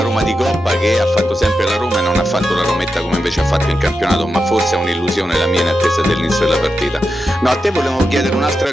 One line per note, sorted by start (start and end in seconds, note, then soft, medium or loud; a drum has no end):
0.00 0.17 G2 medium
0.00 0.44 C4 medium
0.20 1.36 F2 loud
0.20 low bongo medium
0.20 low conga loud
0.20 low timbale medium
0.20 short guiro medium
0.20 maracas medium
0.45 0.69 F4 medium
0.45 low bongo medium
0.45 low timbale medium
0.45 short guiro medium
0.45 maracas soft
0.54 low conga loud
0.70 1.45 C5 medium
0.70 high bongo medium
0.70 high conga soft
0.70 high timbale medium
0.70 long guiro medium
0.70 claves medium
0.70 maracas medium
0.94 1.41 G#4 medium
0.94 high conga soft
0.94 maracas medium
1.18 high bongo medium
1.18 high conga loud
1.18 high timbale loud
1.18 low timbale medium
1.18 short guiro medium
1.18 claves medium
1.18 maracas medium
1.42 2.12 F2 medium
1.42 1.66 C5 medium
1.42 1.51 C#5 medium
1.42 high bongo soft
1.42 high timbale medium
1.42 short guiro medium
1.42 maracas soft
1.67 1.91 G#4 medium
1.67 1.76 D#5 loud
1.67 high bongo medium
1.67 high conga soft
1.67 long guiro medium
1.67 maracas medium
1.91 2.38 C5 medium
1.91 2.43 F5 loud
1.91 high conga soft
1.91 high timbale medium
1.91 maracas medium
2.15 3.31 A#1 loud
2.15 high bongo soft
2.15 low bongo medium
2.15 high conga medium
2.15 high timbale medium
2.15 low timbale medium
2.15 short guiro medium
2.15 claves medium
2.15 maracas medium
2.39 2.64 G#4 medium
2.39 2.67 C#5 medium
2.39 high bongo soft
2.39 high conga medium
2.39 short guiro medium
2.39 maracas soft
2.64 3.12 C#4 medium
2.64 high bongo medium
2.64 high timbale medium
2.64 long guiro medium
2.64 maracas medium
2.68 2.74 C5 medium
2.88 high conga soft
2.88 high timbale loud
2.88 claves medium
2.93 3.84 A#4 medium
3.12 3.36 G#4 medium
3.12 high bongo medium
3.12 high conga loud
3.12 low timbale medium
3.12 short guiro medium
3.12 maracas medium
3.37 3.82 C#2 medium
3.37 3.61 C#4 medium
3.37 high bongo soft
3.37 high conga soft
3.37 short guiro medium
3.37 maracas soft
3.60 3.86 G#4 medium
3.60 high bongo medium
3.60 high conga soft
3.60 high timbale medium
3.60 long guiro medium
3.60 maracas medium
3.85 4.09 D#2 medium
3.85 4.33 F4 medium
3.85 high conga soft
3.85 high timbale medium
3.85 claves medium
3.85 maracas medium
4.10 5.26 F2 loud
4.10 high bongo soft
4.10 low bongo medium
4.10 high conga medium
4.10 low timbale medium
4.10 short guiro medium
4.10 maracas medium
4.34 4.82 C4 medium
4.34 high bongo soft
4.34 high conga medium
4.34 high timbale medium
4.34 short guiro medium
4.34 maracas soft
4.59 5.34 G#4 medium
4.59 high bongo medium
4.59 high conga soft
4.59 high timbale medium
4.59 long guiro medium
4.59 claves medium
4.59 maracas medium
4.84 5.31 G#4 medium
4.84 high conga soft
5.07 high bongo medium
5.07 high conga loud
5.07 high timbale medium
5.07 low timbale medium
5.07 short guiro medium
5.07 claves medium
5.07 maracas medium
5.32 6.02 F2 medium
5.32 5.59 A#4 medium
5.32 5.56 C5 medium
5.32 high bongo soft
5.32 high timbale medium
5.32 short guiro medium
5.32 maracas soft
5.55 5.80 G#4 medium
5.55 5.83 C5 loud
5.55 high bongo medium
5.55 high conga soft
5.55 long guiro medium
5.55 maracas medium
5.80 6.28 G#4 medium
5.80 6.31 C#5 loud
5.80 high conga soft
5.80 high timbale medium
5.80 maracas medium
6.04 7.21 A#1 loud
6.04 high bongo soft
6.04 low bongo medium
6.04 high conga medium
6.04 high timbale loud
6.04 low timbale medium
6.04 short guiro medium
6.04 claves medium
6.04 maracas medium
6.29 6.53 G#4 medium
6.29 6.56 C5 loud
6.29 high bongo soft
6.29 high conga medium
6.29 short guiro medium
6.29 maracas soft
6.53 7.02 C#4 medium
6.53 6.80 A#4 medium
6.53 high bongo medium
6.53 high conga soft
6.53 high timbale medium
6.53 long guiro medium
6.53 maracas medium
6.78 7.73 G#4 medium
6.78 high conga soft
6.78 high timbale loud
6.78 claves medium
7.02 7.27 G#4 medium
7.02 high bongo medium
7.02 high conga loud
7.02 low timbale medium
7.02 short guiro medium
7.02 maracas medium
7.27 7.96 F2 medium
7.27 7.51 C#4 medium
7.27 high bongo soft
7.27 high conga soft
7.27 short guiro medium
7.27 maracas soft
7.51 7.75 G#4 medium
7.51 high bongo medium
7.51 high conga soft
7.51 high timbale medium
7.51 long guiro medium
7.51 maracas medium
7.75 8.23 F4 medium
7.75 high bongo medium
7.75 high conga soft
7.75 high timbale medium
7.75 claves medium
8.00 8.65 F2 loud
8.00 low bongo loud
8.00 high conga medium
8.00 high timbale loud
8.00 short guiro medium
8.00 maracas medium
8.16 high timbale medium
8.24 8.65 C4 medium
8.24 low bongo medium
8.24 high conga medium
8.24 short guiro medium
8.24 maracas soft
8.32 low timbale loud
8.48 8.65 C5 medium
8.48 high bongo medium
8.48 high conga soft
8.48 high timbale medium
8.48 long guiro medium
8.48 claves medium
8.48 maracas medium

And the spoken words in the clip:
Roma di Coppa che ha fatto sempre la Roma e non ha fatto la Rometta come invece ha fatto in campionato, ma forse è un'illusione la mia in attesa dell'inizio della partita. No, a te volevo chiedere un'altra